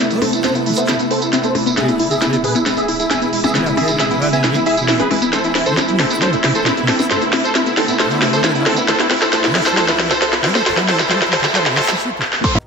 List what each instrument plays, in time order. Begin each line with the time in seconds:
Already playing: ambient pad C3 A3 B3 A4
0.00 ambient pad D4
0.10 synth pluck B3, supersaw synth E4, closed hi-hat, tambourine
0.22 synth pluck C4, supersaw synth A4 C5, open hi-hat, percussion blips
0.33 synth pluck E4, supersaw synth E4, closed hi-hat, tambourine
0.44 synth pluck C4, supersaw synth A4 C5, snare, closed hi-hat, tambourine
0.55 synth pluck B3, supersaw synth E4, closed hi-hat, tambourine
0.66 synth pluck A3, supersaw synth E4, open hi-hat
0.76 synth pluck B3, supersaw synth C5 E5, closed hi-hat, tambourine
0.88 synth pluck A3, supersaw synth E4, snare, closed hi-hat, tambourine
0.99 synth pluck B3, supersaw synth E4, closed hi-hat, tambourine
1.11 synth pluck C4, supersaw synth A4 C5, open hi-hat
1.22 supersaw synth E4, synth pluck E4, closed hi-hat, tambourine
1.33 synth pluck C4, supersaw synth E4, snare, closed hi-hat, tambourine
1.43 synth pluck B3, supersaw synth A4 C5, closed hi-hat, tambourine
1.55 synth pluck A3, supersaw synth E4, open hi-hat, percussion blips
1.66 synth pluck B3, supersaw synth E4, closed hi-hat, tambourine
1.77 ambient pad B2 E3 G#3 E4 G#4, synth pluck G#3, supersaw synth G#4 E5, snare, closed hi-hat, tambourine
1.88 synth pluck B3, supersaw synth E4, closed hi-hat, tambourine
2.00 synth pluck E4, supersaw synth E4, open hi-hat
2.11 synth pluck G#4, supersaw synth G#4 E5, closed hi-hat, tambourine
2.21 synth pluck E4, supersaw synth E4, snare, closed hi-hat, tambourine
2.33 synth pluck B3, supersaw synth E4, closed hi-hat, tambourine
2.44 synth pluck G#3, supersaw synth G#4 B4, open hi-hat
2.55 synth pluck B3, supersaw synth E4, closed hi-hat, tambourine
2.66 synth pluck G#3, supersaw synth E4, snare, closed hi-hat, tambourine
2.77 synth pluck B3, supersaw synth G#4 E5, closed hi-hat, tambourine
2.88 synth pluck E4, supersaw synth E4, open hi-hat
3.00 supersaw synth E4, synth pluck G#4, closed hi-hat, tambourine
3.11 synth pluck E4, supersaw synth E5 G#5, snare, closed hi-hat, tambourine
3.22 synth pluck B3, supersaw synth E4, closed hi-hat, tambourine
3.33 synth pluck G#3, supersaw synth E4, open hi-hat
3.44 synth pluck B3, supersaw synth G#4 E5, closed hi-hat, tambourine, percussion blips
3.55 synth pluck G#3, supersaw synth E4, snare, closed hi-hat, tambourine
3.66 synth pluck B3, supersaw synth E4, closed hi-hat, tambourine
3.77 synth pluck E4, supersaw synth G#4 E5, open hi-hat, percussion blips
3.88 supersaw synth E4, synth pluck G#4, closed hi-hat, tambourine
3.99 synth pluck E4, supersaw synth G#4 E5, snare, closed hi-hat, tambourine
4.11 synth pluck B3, supersaw synth E4, closed hi-hat, tambourine
4.22 synth pluck G#3, supersaw synth E4, open hi-hat
4.33 synth pluck B3, supersaw synth E5 G#5, closed hi-hat, tambourine
4.44 synth pluck G#3, supersaw synth E4, snare, closed hi-hat, tambourine
4.54 synth pluck B3, supersaw synth E4, closed hi-hat, tambourine
4.66 synth pluck E4, supersaw synth G#4 E5, open hi-hat
4.77 supersaw synth E4, synth pluck G#4, closed hi-hat, tambourine
4.88 supersaw synth E4, synth pluck E4, snare, open hi-hat, tambourine
4.99 synth pluck B3, supersaw synth G#4 B4, closed hi-hat, tambourine, percussion blips
5.10 synth pluck G#3, supersaw synth E4, open hi-hat, percussion blips
5.22 synth pluck B3, supersaw synth E4, closed hi-hat, tambourine
5.33 ambient pad C3 A3 B3 E4 A4, synth pluck A3, supersaw synth A4 C5, snare, closed hi-hat, tambourine, riser
5.44 synth pluck B3, supersaw synth E4, closed hi-hat, tambourine
5.55 synth pluck C4, supersaw synth E4, snare, open hi-hat
5.66 synth pluck E4, supersaw synth A4 C5, closed hi-hat, tambourine
5.77 synth pluck C4, supersaw synth E4, snare, closed hi-hat, tambourine
5.88 synth pluck B3, supersaw synth E4, closed hi-hat, tambourine
5.99 synth pluck A3, supersaw synth C4 A4, snare, open hi-hat
6.10 synth pluck B3, supersaw synth E4, closed hi-hat, tambourine
6.22 synth pluck A3, supersaw synth A4 C5, snare, closed hi-hat, tambourine
6.33 synth pluck B3, supersaw synth E4, closed hi-hat, tambourine
6.44 synth pluck C4, supersaw synth E4, snare, open hi-hat
6.55 synth pluck E4, supersaw synth A4 C5, closed hi-hat, tambourine
6.66 synth pluck C4, supersaw synth E4, snare, closed hi-hat, tambourine
6.77 synth pluck B3, supersaw synth E4, closed hi-hat, tambourine
6.88 synth pluck A3, supersaw synth C4 A4, snare, open hi-hat
6.99 synth pluck B3, supersaw synth E4, closed hi-hat, tambourine, percussion blips
7.11 synth pluck A3, ambient pad D4, supersaw synth A4 C5, snare, closed hi-hat, tambourine
7.21 synth pluck B3, supersaw synth E4, closed hi-hat, tambourine
7.33 synth pluck C4, supersaw synth E4, snare, open hi-hat, percussion blips
7.44 synth pluck E4, supersaw synth A4 C5, closed hi-hat, tambourine
7.55 synth pluck C4, supersaw synth E4, snare, closed hi-hat, tambourine
7.66 synth pluck B3, supersaw synth E4, closed hi-hat, tambourine
7.77 synth pluck A3, supersaw synth C4 A4, snare, open hi-hat
7.88 synth pluck B3, supersaw synth E4, closed hi-hat, tambourine
7.99 synth pluck A3, supersaw synth A4 C5, snare, closed hi-hat, tambourine
8.11 synth pluck B3, supersaw synth E4, closed hi-hat, tambourine
8.22 synth pluck C4, supersaw synth E4, snare, open hi-hat
8.33 synth pluck E4, supersaw synth A4 C5, closed hi-hat, tambourine
8.44 synth pluck C4, supersaw synth E4, snare, closed hi-hat, tambourine
8.55 synth pluck B3, supersaw synth E4, closed hi-hat, tambourine
8.66 synth pluck A3, supersaw synth C4 A4, snare, open hi-hat, percussion blips
8.76 synth pluck B3, supersaw synth E4, closed hi-hat, tambourine
8.88 ambient pad F3 F4 A4, synth pluck A3, supersaw synth A4 C5, snare, closed hi-hat, tambourine
8.99 synth pluck B3, supersaw synth E4, snare, closed hi-hat, tambourine
9.10 synth pluck C4, supersaw synth E4, snare, open hi-hat
9.22 synth pluck E4, supersaw synth A4 C5, snare, closed hi-hat, tambourine
9.32 synth pluck A3, supersaw synth A4 C5, snare, closed hi-hat, tambourine
9.44 synth pluck B3, supersaw synth E4, snare, closed hi-hat, tambourine
9.55 synth pluck C4, supersaw synth E4, snare, open hi-hat
9.65 synth pluck E4, supersaw synth A4 C5, snare, closed hi-hat, tambourine
9.77 synth pluck A3, supersaw synth A4 C5, snare, closed hi-hat, tambourine
9.88 synth pluck B3, supersaw synth E4, snare, closed hi-hat, tambourine
9.99 synth pluck C4, supersaw synth E4, snare, open hi-hat
10.11 synth pluck E4, supersaw synth A4 C5, snare, closed hi-hat, tambourine
10.22 synth pluck A3, supersaw synth A4 C5, snare, closed hi-hat, tambourine
10.33 synth pluck B3, supersaw synth E4, snare, closed hi-hat, tambourine
10.44 synth pluck C4, supersaw synth E4, snare, open hi-hat
10.55 synth pluck E4, supersaw synth A4 C5, snare, closed hi-hat, tambourine, percussion blips
10.66 synth pluck A3, supersaw synth A4 C5, snare, closed hi-hat, tambourine
10.77 synth pluck B3, supersaw synth E4, snare, closed hi-hat, tambourine
10.88 synth pluck A3, supersaw synth A4 C5, snare, open hi-hat, percussion blips
10.99 synth pluck B3, supersaw synth E4, snare, closed hi-hat, tambourine
11.10 synth pluck A3, supersaw synth A4 C5, snare, closed hi-hat, tambourine
11.22 synth pluck B3, supersaw synth E4, snare, closed hi-hat, tambourine
11.33 synth pluck A3, supersaw synth A4 C5, snare, open hi-hat
11.44 synth pluck B3, supersaw synth E4, snare, closed hi-hat, tambourine
11.55 synth pluck A3, supersaw synth A4 C5, snare, closed hi-hat, tambourine
11.66 synth pluck B3, supersaw synth E4, snare, closed hi-hat, tambourine
11.77 synth pluck A3, supersaw synth A4 C5, snare, open hi-hat, percussion blips
11.88 synth pluck B3, supersaw synth E4, snare, closed hi-hat, tambourine
12.22 snare
12.33 snare
12.44 synth pluck A3, supersaw synth A4 C5, grand piano C6, kick, closed hi-hat, crash, tambourine, downlifter
12.55 analog synth bass A1, synth pluck B3, supersaw synth E4, grand piano E5, closed hi-hat, tambourine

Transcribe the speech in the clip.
ойлгуулахыг хүсэж байна. Гэхдээ Шебна Синахериб хааны нэг хүн бидний 100 хүнтэй тэнцэнэ. Та өөрөө надад Йошуа болон Давид хааны өдрүүдийн талаар ярьсан шүү дээ.